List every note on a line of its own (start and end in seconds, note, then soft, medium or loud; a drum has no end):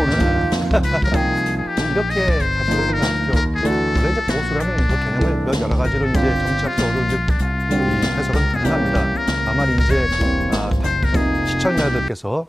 0.00 0.49 D#2 medium
0.00 0.58 G4 loud
0.10 snare soft
0.18 0.92 F3 medium
0.18 0.93 A#3 medium
0.18 0.93 D#4 medium
0.18 0.94 F4 medium
0.18 kick medium
0.18 closed hi-hat medium
0.51 0.82 F2 medium
0.51 snare medium
0.51 closed hi-hat medium
0.71 kick medium
0.83 1.13 C#2 medium
0.83 1.02 B4 medium
0.83 closed hi-hat medium
1.02 1.17 A#4 medium
1.02 kick medium
1.12 1.63 C2 loud
1.12 2.07 F3 medium
1.12 2.08 A#3 medium
1.12 2.08 D#4 medium
1.12 1.57 G#4 loud
1.12 kick loud
1.12 closed hi-hat medium
1.16 2.09 G5 medium
1.46 closed hi-hat medium
1.57 1.69 G#4 medium
1.66 2.12 G4 loud
1.66 muted fingered electric bass stroke soft
1.76 2.37 A#1 medium
1.76 snare loud
1.76 closed hi-hat medium
2.10 2.32 D#5 loud
2.10 open hi-hat soft
2.28 2.43 D5 medium
2.28 kick medium
2.39 2.99 G1 medium
2.39 2.95 C5 loud
2.39 closed hi-hat medium
2.68 3.42 F3 medium
2.68 3.43 A#3 medium
2.68 3.43 D#4 medium
2.68 closed hi-hat medium
2.72 2.80 G#4 medium
2.78 3.47 A#4 medium
2.93 3.34 A#4 loud
3.02 3.32 D2 medium
3.02 snare loud
3.02 closed hi-hat medium
3.33 3.63 D#2 medium
3.33 3.44 A#4 medium
3.33 kick medium
3.33 snare soft
3.33 closed hi-hat medium
3.55 3.68 G#4 medium
3.62 4.13 D2 loud
3.62 4.57 E3 medium
3.62 4.58 A3 medium
3.62 4.58 D4 medium
3.62 closed hi-hat medium
3.66 4.59 F#4 medium
3.66 4.31 A4 loud
3.96 kick medium
3.96 closed hi-hat medium
4.17 muted fingered electric bass stroke soft
4.27 4.86 A#1 medium
4.27 4.62 F#4 medium
4.27 snare loud
4.27 closed hi-hat medium
4.60 5.53 D4 medium
4.60 closed hi-hat medium
4.78 kick loud
4.89 5.49 C2 medium
4.89 kick medium
4.89 closed hi-hat medium
5.18 5.92 E3 medium
5.18 5.93 A3 medium
5.18 5.93 D4 medium
5.18 5.94 A4 medium
5.18 kick loud
5.18 closed hi-hat medium
5.52 5.82 D2 medium
5.52 snare loud
5.52 closed hi-hat medium
5.71 kick medium
5.84 6.13 G#1 medium
5.84 6.05 A#4 medium
5.84 closed hi-hat medium
6.04 6.17 A4 medium
6.13 6.63 G1 medium
6.13 7.07 D3 medium
6.13 7.08 G3 medium
6.13 7.08 C4 medium
6.13 7.09 F4 medium
6.13 6.69 G4 medium
6.13 kick loud
6.13 closed hi-hat medium
6.13 shaker medium
6.35 shaker soft
6.46 closed hi-hat medium
6.46 shaker soft
6.65 7.32 F4 medium
6.65 high conga medium
6.65 shaker soft
6.77 7.37 A#1 medium
6.77 snare loud
6.77 closed hi-hat medium
6.77 shaker medium
6.96 shaker soft
7.09 closed hi-hat medium
7.09 low conga medium
7.09 shaker soft
7.28 7.40 D4 medium
7.28 kick medium
7.28 high conga soft
7.28 shaker soft
7.39 7.99 C2 medium
7.39 8.36 F4 medium
7.39 closed hi-hat medium
7.39 shaker medium
7.60 shaker soft
7.69 8.42 D3 medium
7.69 8.43 G3 medium
7.69 8.44 C4 medium
7.69 7.80 F#4 medium
7.69 closed hi-hat medium
7.69 shaker soft
7.80 8.48 G4 medium
7.91 high conga medium
7.91 shaker soft
8.02 8.32 C2 medium
8.02 snare loud
8.02 closed hi-hat medium
8.02 shaker medium
8.24 shaker soft
8.33 8.63 C#2 medium
8.33 8.57 A#4 medium
8.33 kick medium
8.33 snare soft
8.33 closed hi-hat medium
8.33 low conga medium
8.33 shaker soft
8.54 8.67 G#4 medium
8.54 high conga medium
8.54 shaker soft
8.63 9.13 C2 medium
8.63 9.58 E3 medium
8.63 9.58 G3 medium
8.63 9.59 A#3 medium
8.63 9.59 C#4 medium
8.63 9.19 G4 medium
8.63 closed hi-hat medium
8.63 shaker medium
8.86 shaker soft
8.95 kick medium
8.95 closed hi-hat medium
8.95 shaker soft
9.15 9.79 A#4 loud
9.15 muted fingered electric bass stroke soft
9.15 high conga medium
9.15 shaker soft
9.27 9.87 C#2 medium
9.27 snare loud
9.27 closed hi-hat medium
9.27 shaker medium
9.46 shaker soft
9.59 open hi-hat soft
9.59 low conga medium
9.59 shaker soft
9.78 9.92 A#4 loud
9.78 kick medium
9.78 high conga soft
9.78 shaker soft
9.89 10.49 E1 medium
9.89 10.58 C#5 loud
9.89 kick medium
9.89 closed hi-hat medium
9.89 shaker medium
10.10 snare soft
10.10 shaker soft
10.19 10.92 E3 medium
10.19 10.93 G3 medium
10.19 10.93 A#3 medium
10.19 10.94 C4 medium
10.19 kick medium
10.19 closed hi-hat medium
10.19 shaker soft
10.41 high conga medium
10.41 shaker soft
10.51 10.82 G#1 medium
10.51 snare loud
10.51 closed hi-hat medium
10.51 shaker medium
10.71 kick medium
10.71 shaker soft
10.84 11.13 F#1 medium
10.84 11.06 C5 medium
10.84 closed hi-hat medium
10.84 low conga medium
10.84 shaker soft
11.03 11.18 A#4 loud
11.03 kick medium
11.03 high conga medium
11.03 shaker soft
11.12 11.63 F1 loud
11.12 12.07 C3 medium
11.12 12.08 F3 medium
11.12 12.08 A#3 medium
11.12 12.08 D#4 medium
11.12 11.68 G#4 medium
11.12 kick loud
11.12 closed hi-hat medium
11.12 shaker medium
11.35 shaker soft
11.45 closed hi-hat medium
11.45 shaker soft
11.64 12.08 G4 loud
11.64 muted fingered electric bass stroke soft
11.64 high conga medium
11.64 shaker soft
11.77 12.08 C2 medium
11.77 snare loud
11.77 closed hi-hat medium
11.77 shaker medium
11.95 shaker soft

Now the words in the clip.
오늘? 네. 이렇게 사실을 생각하시죠. 원래 이제 보수라는 그 개념을 몇 여러 가지로 이제 정치학적으로도 이제 이 해석은 가능합니다. 다만 이제 아, 다- 시청자들께서